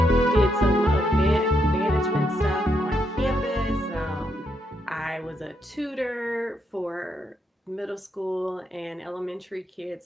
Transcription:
0.09 0.19 E1 loud
0.09 0.31 G#3 medium
0.09 0.31 B3 medium
0.09 0.31 E4 medium
0.09 0.31 G#4 medium
0.09 0.36 B4 loud
0.35 0.45 B1 loud
0.35 0.60 G#4 loud
0.61 0.70 A1 medium
0.61 0.82 G#3 medium
0.61 0.82 B3 medium
0.61 0.82 E4 medium
0.61 0.82 F#4 medium
0.61 0.88 G#4 loud
0.86 0.96 D2 loud
0.86 1.90 A4 loud
1.12 1.21 D2 loud
1.12 1.33 F#3 medium
1.12 1.33 A3 medium
1.12 1.33 D4 medium
1.12 1.33 F#4 medium
1.25 1.34 D2 loud
1.50 1.60 D2 medium
1.63 1.73 D2 medium
1.63 1.85 F#3 medium
1.63 1.85 A3 medium
1.63 1.85 D4 medium
1.63 1.85 A4 medium
1.89 1.98 D2 medium
1.89 2.40 F#4 loud
2.14 2.24 D3 loud
2.14 2.36 F#3 medium
2.14 2.36 A3 medium
2.14 2.36 D4 medium
2.14 2.36 F#4 medium
2.40 2.50 D2 loud
2.40 2.67 G#4 loud
2.66 2.75 D2 loud
2.66 2.87 F#3 medium
2.66 2.87 A3 medium
2.66 2.87 D4 medium
2.66 2.87 F#4 medium
2.66 2.91 F#4 medium
2.91 3.01 F#1 loud
2.91 3.03 A4 loud
3.17 3.27 F#1 loud
3.17 3.39 F#3 medium
3.17 3.39 A3 medium
3.17 3.39 C#4 medium
3.17 3.39 F#4 medium
3.17 3.96 C#5 loud
3.30 3.39 F#1 loud
3.55 3.65 F#1 loud
3.68 3.78 F#1 loud
3.68 3.90 F#3 medium
3.68 3.90 A3 medium
3.68 3.90 C#4 medium
3.68 3.90 F#4 medium
3.94 4.03 F#1 loud
3.94 4.47 B4 loud
4.07 4.16 F#2 loud
4.20 4.29 F#1 loud
4.20 4.41 F#3 medium
4.20 4.41 A3 medium
4.20 4.41 C#4 medium
4.20 4.41 E4 medium
4.45 4.55 C#2 medium
4.45 4.96 A4 loud
4.71 4.81 A1 medium
4.71 4.92 F#3 medium
4.71 4.92 A3 medium
4.71 4.92 C#4 medium
4.71 4.92 F#4 medium
4.97 5.06 B1 loud
4.97 6.46 B4 loud
5.22 5.32 B1 loud
5.22 5.44 F#3 medium
5.22 5.44 B3 medium
5.22 5.44 D4 medium
5.22 5.44 F#4 medium
5.35 5.45 B1 medium
5.61 5.70 B1 loud
5.73 5.83 B1 loud
5.73 5.95 F#3 medium
5.73 5.95 B3 medium
5.73 5.95 D4 medium
5.73 5.95 F#4 medium
5.99 6.09 B1 loud
6.25 6.34 B2 loud
6.25 6.46 F#3 medium
6.25 6.46 B3 medium
6.25 6.46 D4 medium
6.25 6.46 G#4 medium
6.51 6.60 B1 medium
6.76 6.86 B1 loud
6.76 6.98 F#3 medium
6.76 6.98 B3 medium
6.76 6.97 D4 medium
6.76 6.97 F#4 medium

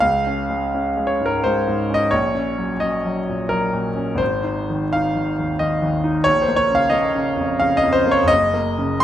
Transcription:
0.00 2.08 C#2 medium
0.00 1.07 F5 loud
0.27 0.64 C#4 soft
0.50 0.87 G#3 medium
0.74 1.11 C#4 medium
0.97 1.34 G#3 medium
1.07 1.25 C#5 medium
1.20 1.57 G#2 soft
1.26 1.43 A#4 medium
1.44 1.81 G#3 medium
1.44 1.95 C5 loud
1.68 2.04 G#2 medium
1.90 2.12 C#4 medium
1.94 2.12 D#5 loud
2.11 4.16 A#1 medium
2.11 2.80 C#5 loud
2.35 2.71 C#4 medium
2.58 2.94 F#3 soft
2.80 3.18 C#4 medium
2.80 3.50 D#5 medium
3.05 3.41 F#3 medium
3.28 3.65 A#2 soft
3.49 3.88 F#3 medium
3.49 4.20 A#4 medium
3.73 4.11 A#2 medium
3.96 4.20 C#4 medium
4.15 6.20 G#1 medium
4.15 4.93 C5 loud
4.43 4.84 D#4 soft
4.70 5.08 D#3 medium
4.93 5.31 D#4 medium
4.93 5.60 F5 loud
5.15 5.51 D#3 medium
5.39 5.74 D#2 soft
5.59 5.95 D#3 medium
5.59 6.25 D#5 medium
5.82 6.17 D#2 medium
6.04 6.26 D#4 medium
6.24 8.25 A#1 medium
6.24 6.42 C#5 loud
6.42 6.59 C5 medium
6.48 6.84 A#3 medium
6.56 6.75 C#5 loud
6.70 7.06 C#3 medium
6.75 6.92 F5 loud
6.90 7.28 A#3 medium
6.90 7.59 D#5 loud
7.15 7.51 C#3 medium
7.36 7.73 F2 medium
7.60 7.97 C#3 medium
7.60 7.77 F5 loud
7.77 7.94 D#5 loud
7.83 8.20 F2 medium
7.93 8.11 C5 loud
8.06 8.29 A#3 medium
8.11 8.29 C#5 loud
8.23 9.03 F#1 medium
8.28 9.01 D#5 loud
8.54 8.93 A#3 medium
8.78 9.03 C#3 medium
9.00 9.03 C6 loud

